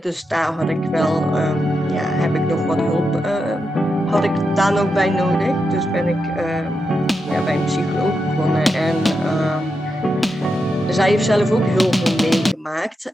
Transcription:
<<
  \new Staff \with { instrumentName = "Ambient pad" } { \time 4/4 \key d \major \tempo 4 = 153 <d cis' fis''>1~ | <d cis' fis''>1 | <e d' g''>1~ | <e d' g''>2.~ <e d' g''>8 <d cis' fis''>8~ |
<d cis' fis''>1~ | <d cis' fis''>1 | <b, a d''>1~ | <b, a d''>1 | }
  \new Staff \with { instrumentName = "Tine electric piano" } { \time 4/4 \key d \major r4. <d fis a cis' fis'>4 <d fis a cis' fis'>4.~ | <d fis a cis' fis'>4. <d fis a cis' fis'>4. <d fis a cis' e'>4 | r4. <e g b d' g'>4 <e g b d' g'>4.~ | <e g b d' g'>4. <e g b d' g'>4. r4 |
r4. <d fis a cis' fis'>4 <d fis a cis' fis'>4.~ | <d fis a cis' fis'>4. <d fis a cis' fis'>4. <d fis a cis' e'>4 | r4. <d fis a b fis'>4 <d fis a b fis'>4.~ | <d fis a b fis'>4. <d fis a b fis'>4. <d fis a b e'>4 | }
  \new DrumStaff \with { instrumentName = "Drums" } \drummode { \time 4/4 r4 r4 r4 r4 | r4 r4 r4 r4 | r4 r4 r4 r4 | r4 r4 r4 r4 |
r4 r4 sn4 r4 | r4 r4 sn4 sn4 | r4 r4 sn4 r4 | r4 r4 \tuplet 3/2 { sn8 sn8 sn8 sn8 sn8 sn8 } | }
>>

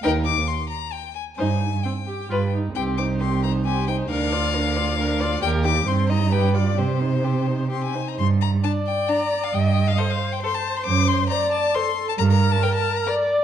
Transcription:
<<
  \new Staff \with { instrumentName = "Violin" } { \time 3/4 \key c \minor \tempo 4 = 134 g''8 d'''8 c'''8 bes''8 g''8 aes''8 | aes''4 g''4. r8 | g''8 d'''8 c'''8 bes''8 aes''8 g''8 | f''2. |
g''8 d'''8 c'''8 bes''8 g''8 d''8 | c''2 c'''16 aes''8 bes''16 | \key g \minor c'''8 bes''8 a''8 g''8 bes''8. f''16 | g''16 g''8 f''16 ees''16 f''8 g''16 c'''16 a''8 c'''16 |
d'''8 c'''8 bes''8 a''8 c'''8. a''16 | bes''16 bes''8 a''16 g''16 a''8 bes''16 r4 | }
  \new Staff \with { instrumentName = "Violin" } { \time 3/4 \key c \minor bes'8 r2 r8 | c''8 r4. b'8 r8 | g'8 c''8 g'8 c''8 g'8 c''8 | bes'8 d''8 bes'8 d''8 bes'8 d''8 |
bes'8 g'8 c''8 ees''8 b'8 d''8 | g'8 c''8 g'8 c''8 g'8 c''8 | \key g \minor r4 d'4 d'4 | r4 a'4 a'4 |
r4 c''4 c''4 | r4 bes'4 bes'4 | }
  \new Staff \with { instrumentName = "Viola" } { \time 3/4 \key c \minor ees'8 r2 r8 | ees'8 r8 c'8 g'8 f'8 ees'8 | c'8 ees'8 c'8 ees'8 c'8 ees'8 | d'8 f'8 d'8 f'8 d'8 f'8 |
g'8 ees'8 c'8 ees'8 g'8 f'8 | c'8 ees'8 c'8 ees'8 c'8 ees'8 | \key g \minor r4 d''2 | ees''4 c''4 c''4~ |
c''4 d''4 a'4 | bes'2 d''4 | }
  \new Staff \with { instrumentName = "Cello" } { \clef bass \time 3/4 \key c \minor ees,4 r2 | g,4 r4 g,4 | c,2. | d,2. |
ees,4 g,2 | c2~ c8 r8 | \key g \minor g,4 r2 | g,4 r2 |
fis,4 r2 | g,4 r2 | }
>>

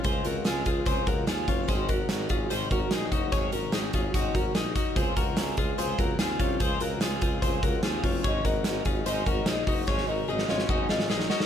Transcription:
<<
  \new Staff \with { instrumentName = "Clean electric guitar" } { \time 4/4 \key des \major \tempo 4 = 146 <aes' c''>8 <ges' bes'>8 <f' aes'>8 <f' aes'>8 <aes' c''>8 <ges' bes'>8 <f' aes'>8 <des' f'>8 | <aes' c''>8 <ges' bes'>4 <f' aes'>8 <aes' c''>8 <ges' bes'>8 <ees' aes'>8 <ees' ges'>8 | <aes' des''>8 <ges' bes'>8 <ees' aes'>8 <f' aes'>8 <ees' ges'>8 <ges' bes'>8 <ees' aes'>8 <ees' ges'>8 | <aes' c''>8 <ges' bes'>4 <f' aes'>8 <aes' c''>8 <ges' bes'>8 <f' aes'>8 <des' f'>8 |
<aes' c''>8 <ges' bes'>8 <f' aes'>8 <f' aes'>8 <aes' c''>8 <ges' bes'>8 <f' aes'>8 <des' f'>8 | <aes' des''>8 <ges' bes'>4 <f' aes'>8 <aes' c''>8 <ges' bes'>8 <ees' aes'>8 <ees' ges'>8 | <aes' des''>8 <ges' bes'>8 <ees' aes'>8 <des' f'>8 <ees' ges'>8 <f' aes'>8 <ees' aes'>8 <ees' ges'>8 | }
  \new Staff \with { instrumentName = "Twelve-string acoustic guitar" } { \time 4/4 \key des \major <des aes c' f'>8 <aes c' f'>8 <des aes c' f'>8 <aes c' f'>8 <des aes c' f'>8 <aes c' f'>8 <des aes c' f'>8 <aes c' f'>8 | <aes, ees ges des' ges'>8 <ges des' ges'>8 <ees ges des' ges'>8 <ges des' ges'>8 <aes, ees ges des' ges'>8 <ges des' ges'>8 <ees ges des' ges'>8 <ges des' ges'>8 | <aes, ees ges des' ges'>8 <ges des' ges'>8 <ees ges des' ges'>8 <ges des' ges'>8 <aes, ees ges des' ges'>8 <ges des' ges'>8 <ees ges des' ges'>8 <ges des' ges'>8 | <des aes c' f'>8 <aes c' f'>8 <des aes c' f'>8 <aes c' f'>8 <des aes c' f'>8 <aes c' f'>8 <des aes c' f'>8 <aes c' f'>8 |
<des aes c' f'>8 <aes c' f'>8 <des aes c' f'>8 <aes c' f'>8 <des aes c' f'>8 <aes c' f'>8 <des aes c' f'>8 <aes c' f'>8 | <aes, des ges des' ees'>8 <ges des' ees'>8 <des ges des' ees'>8 <ges des' ees'>8 <aes, des ges des' ees'>8 <ges des' ees'>8 <des ges des' ees'>8 <ges des' ees'>8 | <aes, des ges des' ees'>8 <ges des' ees'>8 <des ges des' ees'>8 <ges des' ees'>8 <aes, des ges des' ees'>8 <ges des' ees'>8 <des ges des' ees'>8 <ges des' ees'>8 | }
  \new Staff \with { instrumentName = "Tuba" } { \clef bass \time 4/4 \key des \major des,8 des,8 des,8 des,8 des,8 des,8 ees,8 ges,,8 | aes,,8 aes,,8 aes,,8 aes,,8 aes,,8 aes,,8 bes,,8 ges,,8 | aes,,8 aes,,8 aes,,8 aes,,8 aes,,8 aes,,8 bes,,8 r8 | des,8 des,8 des,8 des,8 des,8 des,8 ees,8 c,8 |
des,8 des,8 des,8 des,8 des,8 des,8 ees,8 ges,,8 | aes,,8 aes,,8 aes,,8 aes,,8 aes,,8 aes,,8 bes,,8 ges,,8 | aes,,8 aes,,8 aes,,8 aes,,8 aes,,8 aes,,8 bes,,8 r8 | }
  \new DrumStaff \with { instrumentName = "Drums" } \drummode { \time 4/4 <hh bd>8 hh8 <hh sn>8 <hh bd>8 <hh bd>8 <hh bd>8 <hh sn>8 <hh bd>8 | <hh bd>8 <hh bd>8 <hh sn>8 <hh bd>8 hh8 <hh bd>8 <hh sn>8 <hh bd>8 | <hh bd>8 hh8 <hh sn>8 <hh bd>8 <hh bd>8 <hh bd>8 <hh sn>8 <hh bd>8 | <hh bd>8 <hh bd>8 <hh sn>8 <hh bd>8 hh8 <hh bd>8 <hh sn>8 <hh bd>8 |
<hh bd>8 hh8 <hh sn>8 <hh bd>8 <hh bd>8 <hh bd>8 <hh sn>8 <hho bd>8 | <hh bd>8 <hh bd>8 <hh sn>8 <hh bd>8 hh8 <hh bd>8 <hh sn>8 <hho bd>8 | <bd sn>16 sn8. r16 sn16 sn16 sn16 bd8 sn16 sn16 sn16 sn16 sn16 sn16 | }
>>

